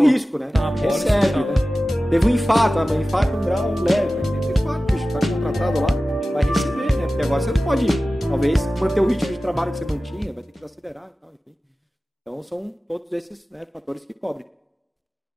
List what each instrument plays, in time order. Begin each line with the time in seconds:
0.54 picked electric bass G1, clean electric guitar G2, reed electric piano A#3 D4 F4, soft synth lead D5, kick, closed hi-hat
0.59 reed electric piano A5
0.76 snare
0.89 clean electric guitar F3, closed hi-hat
1.09 picked electric bass G1, kick, closed hi-hat
1.21 clean electric guitar A#3, soft synth lead C5, snare, closed hi-hat
1.56 picked electric bass G1, clean electric guitar F3, kick, closed hi-hat
1.75 closed hi-hat
1.89 picked electric bass F1, clean electric guitar A#3, soft synth lead A#4, closed hi-hat
2.22 picked electric bass G1, clean electric guitar D4, kick, closed hi-hat
2.43 closed hi-hat
2.54 picked electric bass G1, clean electric guitar A#3, soft synth lead G4, snare, closed hi-hat
2.88 picked electric bass G1, clean electric guitar D4, closed hi-hat
3.09 closed hi-hat
3.20 picked electric bass F1, clean electric guitar F2, reed electric piano C4 G4 E5, soft synth lead D5, kick, closed hi-hat
3.25 reed electric piano A4
3.42 closed hi-hat
3.55 clean electric guitar E3, closed hi-hat
3.77 closed hi-hat
3.88 clean electric guitar A3, soft synth lead C5, snare, closed hi-hat
4.09 closed hi-hat
4.22 picked electric bass G1, closed hi-hat
4.42 closed hi-hat
4.55 picked electric bass A1, clean electric guitar A3, soft synth lead A4, kick, closed hi-hat
4.88 picked electric bass A#1, clean electric guitar C4, kick, closed hi-hat
5.10 closed hi-hat
5.21 picked electric bass A1, clean electric guitar A3, soft synth lead F4, snare, closed hi-hat
5.54 picked electric bass G1, clean electric guitar C4, soft synth lead D5, closed hi-hat
5.75 closed hi-hat
5.87 picked electric bass C2, clean electric guitar C3, reed electric piano D4 E4 G4, kick, closed hi-hat
5.92 reed electric piano A#4
6.22 clean electric guitar G3, closed hi-hat
6.42 picked electric bass C2, soft synth lead D5, kick, closed hi-hat
6.55 clean electric guitar A#3, snare, closed hi-hat
6.89 picked electric bass C2, clean electric guitar G3, soft synth lead C5, kick, closed hi-hat
7.09 closed hi-hat
7.22 picked electric bass A#1, clean electric guitar A#3, soft synth lead A#4, closed hi-hat
7.55 picked electric bass C2, clean electric guitar E4, kick, closed hi-hat
7.77 closed hi-hat
7.88 picked electric bass C2, clean electric guitar A#3, soft synth lead G4, snare, closed hi-hat
8.21 picked electric bass A1, clean electric guitar E4, closed hi-hat
8.42 closed hi-hat
8.53 picked electric bass A#1, clean electric guitar A#2, reed electric piano D4 F4 A5, soft synth lead D5, kick, closed hi-hat
8.58 reed electric piano C5
8.76 snare, closed hi-hat
8.89 clean electric guitar A#3, closed hi-hat
9.09 closed hi-hat
9.21 clean electric guitar D4, soft synth lead C5, snare, closed hi-hat
9.42 closed hi-hat
9.55 picked electric bass C2, clean electric guitar A#3, closed hi-hat
9.75 closed hi-hat
9.89 picked electric bass D2, clean electric guitar D4, soft synth lead A#4, kick, closed hi-hat
10.22 picked electric bass E2, kick, closed hi-hat
10.43 closed hi-hat
10.54 picked electric bass D2, clean electric guitar D4, snare, closed hi-hat
10.76 closed hi-hat
10.88 picked electric bass C2, clean electric guitar A4, kick, closed hi-hat
11.09 closed hi-hat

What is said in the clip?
o risco, né? Tá na pólice, Recebe, né? tá. Teve um infarto, ah, mas infarto um grau leve, mas teve infarto, bicho, tá contratado lá, vai receber, né? Porque agora você não pode, talvez, manter o ritmo de trabalho que você mantinha, vai ter que desacelerar e tal, enfim. Então são todos esses né, fatores que cobrem.